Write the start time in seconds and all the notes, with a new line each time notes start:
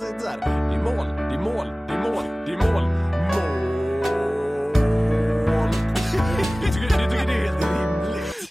Already playing: A1 A2 A3 C#4 E4 A4 B4 C#5 D5 E5
0.42 D2 A3 D4 A4 D5 F#5
0.46 D2 D3 F#4
1.17 A3 D4 F#4 D5
1.89 A3 D4 F#4 A4
2.60 E2 E3 G3 E4 F#4 G4 B4 F#5, kick, closed hi-hat
3.13 D5
3.29 G3 E4 F#4 G4 B4 C#5 F#5, closed hi-hat
4.02 G3 E4 F#4 G4 B4 F#5, cross-stick, closed hi-hat
4.74 A1 A2 A3 D4 E4 D5, kick, closed hi-hat
5.11 C#5
5.30 D5
5.46 A1 A2 A3 C#4 E4 B4 E5, kick
5.71 E5, snare
5.95 F#5, snare
6.18 A3 C#4 E4 B4 G5, mid tom
6.37 A5
6.43 snare
6.66 floor tom
6.90 D2 D3 F#3 A3 D4 F#4 A4 D5, kick, closed hi-hat
7.28 C#5
7.55 C#5
7.61 F#3 A3 D4 F#4 A4 B4 D5, closed hi-hat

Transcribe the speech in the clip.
sitter så här, det är mål, det är mål, det är mål, det är mål, mål. Du, du, tycker, du tycker det är helt rimligt?